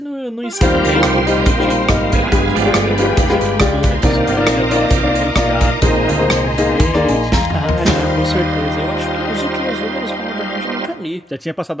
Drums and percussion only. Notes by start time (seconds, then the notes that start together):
0.61 kick, closed hi-hat
0.85 closed hi-hat
1.03 cross-stick, closed hi-hat
1.27 closed hi-hat
1.46 kick, closed hi-hat
1.70 closed hi-hat
1.88 kick, cross-stick, closed hi-hat
2.12 kick, closed hi-hat
2.32 kick, closed hi-hat
2.56 closed hi-hat
2.74 cross-stick, closed hi-hat
2.98 closed hi-hat
3.17 kick, closed hi-hat
3.29 cross-stick
3.41 closed hi-hat
3.60 kick, cross-stick, closed hi-hat
3.83 kick, cross-stick, closed hi-hat
4.02 kick, closed hi-hat
4.27 closed hi-hat
4.47 cross-stick, closed hi-hat
4.71 closed hi-hat
4.91 kick, closed hi-hat
5.15 closed hi-hat
5.36 kick, cross-stick, closed hi-hat
5.61 kick, cross-stick, closed hi-hat
5.82 kick, closed hi-hat
6.09 closed hi-hat
6.30 cross-stick, closed hi-hat
6.58 closed hi-hat
6.80 kick, closed hi-hat
6.94 cross-stick
7.08 closed hi-hat
7.32 kick, snare
7.50 mid tom
7.69 floor tom
7.88 snare, floor tom, ride bell